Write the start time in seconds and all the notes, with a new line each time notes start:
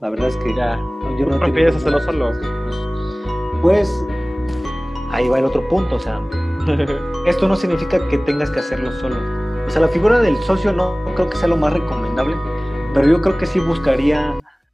0.17 G#1 G#3 D#4 F#4 B4
0.21 C#6
0.49 B5
1.01 G#1 F#4 B4
1.06 D#4
1.29 D#2 G#3 D#4 F#4 D#6
1.33 B4
1.59 B1
1.86 A#1 G#3 D#4 F#4 B4 F#6
2.14 B1
2.42 G#1 G#3 D#4 F#4 B4 D#6
2.72 C#6
3.24 G#1 D#4 F#4 B4
3.29 B5
3.52 D#2 G#3 D#4 F#4 B4
3.80 B1
4.08 A#1 G#3 D#4 F#4 B4
4.37 B1
4.63 E1 E3 C#4 G#4 B4 C#6
4.95 B5
5.46 E1 G#4 B4
5.50 C#4
5.76 B1 E3 C#4 G#4 D#6
5.80 B4
6.05 G#1
6.30 E2 E3 C#4 G#4 F#6
6.34 B4
6.60 E2 E6
6.87 E1 E3 C#4 G#4 B4 D#6
7.14 C#6
7.71 E1 G#4 B4 E6
7.75 C#4
7.99 B1 E3 C#4 G#4 E6
8.03 B4
8.28 G#1 F#6
8.43 G#1
8.55 E3 C#4 G#4 B4 F#6 G#6
8.72 F#1
8.85 E1 E6
9.01 F#1
9.10 G#1 G#3 D#4 F#4 B4 D#6
9.54 D#4 F#4 B4
9.67 G#3 D#4 F#4 B4 B5
9.94 G#1 G#3 D#4 F#4 B4
10.10 D#4 F#4 B4
10.22 G#3 D#4 F#4 B4 B5
10.37 D#4 F#4 B4
10.48 G#3 D#4 F#4 B4
10.64 F#4 B4
10.69 D#4
10.80 D#6
11.06 F#1 G#3 D#4 F#4 B4
11.21 F#4 B4
11.25 D#4
11.33 G#1 G#3 D#4 F#4 B4 D#6
11.64 C#6
11.77 D#4 F#4 B4
11.90 G#3 D#4 F#4 B4 B5
12.16 G#1 G#3 D#4 F#4 B4 D#6
12.32 D#4 F#4 B4
12.44 G#3 D#4 F#4 B4
12.59 D#4 F#4 B4
12.71 G#3 D#4 F#4 B4
12.87 F#4 B4
12.91 D#4
13.03 F#6
13.27 F#1 G#3 D#4 F#4 B4
13.31 D#6
13.43 D#4 F#4 B4
13.56 E1 E3 C#4 G#4 B4 C#6
14.00 C#4 G#4 B4
14.11 E3 C#4 G#4 B4 B5